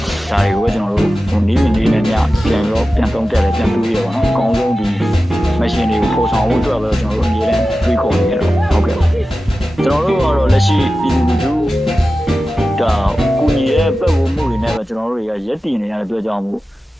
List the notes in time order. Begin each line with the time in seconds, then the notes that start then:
0.08 D#2, brush sweep, kick, snare
0.27 F5
0.37 G2 G5, kick, snare, hi-hat pedal
0.55 F5, muted upright bass stroke
0.67 A#2 D#5, brush sweep, kick, snare
0.97 G2 D#3 G3 D4 F4, kick, snare, hi-hat pedal
1.15 snare
1.26 F2, brush sweep, kick, snare
1.56 D#2 F3 C4 D#4 G#4, hi-hat pedal, mid tom
1.66 C2
1.74 G#1, mid tom
1.85 A#1 F3 G#3 D4, mid tom
2.04 snare
2.15 D2, snare, hi-hat pedal
2.34 kick, crash
2.45 D#2 D#3 A#3 D4 G4, brush sweep, kick, snare
2.63 snare
2.75 C#2 F5, kick, snare, hi-hat pedal
2.93 D#5, kick
3.04 D2, brush sweep, kick, snare
3.34 D#2 G5, kick, snare, hi-hat pedal
3.53 snare
3.63 G2 G3 A#3 F4 A4, brush sweep, kick, snare
3.83 snare
3.93 A2 F5, kick, snare, hi-hat pedal
4.11 E5, snare
4.23 C3 A#3 E4 G#4, brush sweep, kick, snare
4.53 A#2 G5, kick, snare, hi-hat pedal
4.83 G#2, brush sweep, kick, snare
5.00 F3 A#3 D#4 G#4
5.13 F2, kick, snare, hi-hat pedal
5.30 F3 A#3 D#4 G#4, snare
5.42 D2 D#5, brush sweep, kick, snare
5.64 F5
5.72 D#2 G5, kick, snare, hi-hat pedal
5.91 G#5, snare
6.02 C2 F3 B3 D#4 A4 A5, brush sweep, kick, snare
6.22 G5
6.32 B1 F5, kick, snare, hi-hat pedal
6.50 F3 B3 D#4 A4 D#5, snare
6.62 A1, brush sweep, kick, snare
6.91 C2, kick, snare, hi-hat pedal
7.10 snare
7.21 E2 G#5, brush sweep, kick, snare
7.40 E5, snare
7.51 B1, kick, snare, hi-hat pedal
7.55 C#5
7.68 D#5, muted upright bass stroke, snare
7.81 D#2 E5, brush sweep, kick, snare
8.01 G#4
8.10 F#2 E3 G#3 D#4 F#4 B4, kick, snare, hi-hat pedal
8.28 D#5, muted upright bass stroke
8.40 F2 F3 G#3 D#4 G4 D5, brush sweep, kick, snare
8.70 D#2 F3 G#3 D#4 G4, kick, snare, hi-hat pedal
8.88 snare
9.00 E2, brush sweep, kick, snare
9.09 D2
9.20 B1
9.30 F#2, kick, snare, hi-hat pedal
9.48 kick, snare
9.60 D#2, brush sweep, kick, snare
9.78 D#3 A#3 D4 G4
9.89 D2, kick, snare, hi-hat pedal
10.08 A#3 E4 G4
10.19 C2 A#5, brush sweep, kick, snare
10.40 D5
10.49 G2 G5, kick, snare, hi-hat pedal
10.67 A#5, snare
10.78 F2 F3 C4 D#4 G#4 G#5, brush sweep, kick, snare
10.99 A#5
11.09 D#2 G5, kick, snare, hi-hat pedal
11.27 F#5, snare
11.38 A#1 F5, brush sweep, kick, snare
11.59 G#4
11.67 D2 C5, hi-hat pedal
11.87 F5, snare
11.98 D#2, brush sweep, kick, snare, crash
12.02 G5
12.19 A#4
12.27 F2 D#3 A#3 D4 G4 D5, kick, snare, hi-hat pedal
12.45 F5, muted upright bass stroke, snare
12.57 G2 D#3 A#3 D4 G4 G5, brush sweep, kick, snare
12.78 F5
12.88 D#2 D#5, kick, snare, hi-hat pedal
13.06 D5, kick, snare
13.18 C3 A#3 E4 F#4 E5, brush sweep, kick, snare
13.37 D5
13.47 A#2 C5, kick, snare, hi-hat pedal
13.66 B4, snare
13.77 G2 A#4, brush sweep, kick, snare
13.95 muted upright bass stroke
14.06 E2, kick, snare, hi-hat pedal
14.25 snare
14.36 B1 A#5, brush sweep, kick, snare
14.66 A#1 G#5, kick, snare, hi-hat pedal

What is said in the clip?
ဒါတွေကိုပဲကျွန်တော်တို့ဟိုနေ့စဉ်နေ့နဲ့ညပြန်ပြီးတော့ပြန်သုံးတက်တယ်ပြန်တွေးတယ်ပေါ့နော်အကောင်းဆုံးဒီမရှင်တွေကိုဖော်ဆောင်ဖို့အတွက်ပဲကျွန်တော်တို့အမြဲတမ်းတွေးခေါ်နေရတယ်ပေါ့ဟုတ်ကဲ့ကျွန်တော်တို့ကတော့လက်ရှိပြည်သူလူထုဒါကုညီတဲ့ပတ်ဝန်းမှုတွေနဲ့ပဲကျွန်တော်တို့တွေကရက်တည်နေရတဲ့အတွက်ကြောင့်မို့